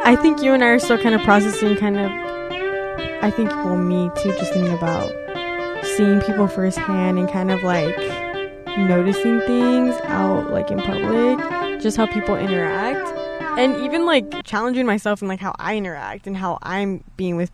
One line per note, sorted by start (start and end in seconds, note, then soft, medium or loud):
0.00 0.11 E4 medium
0.10 0.83 D4 medium
0.58 0.80 D5 soft
0.82 0.93 F4 medium
0.95 1.05 G4 medium
1.06 1.16 E4 medium
1.17 1.29 F4 medium
1.29 1.52 G4 medium
1.53 1.65 A4 medium
1.65 1.76 G4 medium
1.94 2.00 G4 medium
2.03 2.50 F4 medium
2.24 2.46 D5 soft
2.50 2.97 G4 medium
2.72 2.94 D5 soft
2.98 3.41 E4 medium
3.20 3.42 D5 soft
3.45 4.18 D4 medium
4.16 4.28 D5 medium
4.28 4.39 C5 medium
4.39 4.50 E5 medium
4.51 4.62 D5 medium
4.63 4.86 B4 medium
4.86 4.99 C5 medium
4.99 5.10 D5 medium
5.28 5.34 G4 medium
5.35 5.75 F4 medium
5.58 5.80 D5 soft
5.75 5.82 A4 medium
5.82 6.31 G4 medium
6.05 6.27 D5 soft
6.29 6.76 E4 medium
6.77 6.92 D#4 medium
6.92 7.50 D4 medium
7.49 7.73 B4 loud
7.73 7.84 D5 medium
7.85 7.97 B4 medium
7.97 8.07 G4 medium
8.09 8.33 F4 medium
8.33 8.43 G4 medium
8.66 9.04 F4 medium
8.91 9.13 D5 soft
9.08 9.13 A4 medium
9.13 9.62 G4 medium
9.38 9.60 D5 soft
9.60 10.02 E4 medium
9.86 10.08 D5 soft
10.04 10.07 E4 medium
10.08 10.81 D4 medium
10.35 10.56 D5 soft
10.78 10.91 F4 medium
10.91 11.04 G4 medium
11.04 11.14 E4 medium
11.15 11.38 D4 medium
11.38 11.50 E4 medium
11.50 11.63 F4 medium
11.61 11.73 G4 medium
11.98 12.46 F4 medium
12.22 12.44 D5 soft
12.47 12.95 G4 medium
12.70 12.91 D5 soft
12.93 13.40 E4 medium
13.16 13.38 D5 soft
13.40 14.07 D4 medium
13.63 13.85 D5 soft
14.33 14.41 F4 medium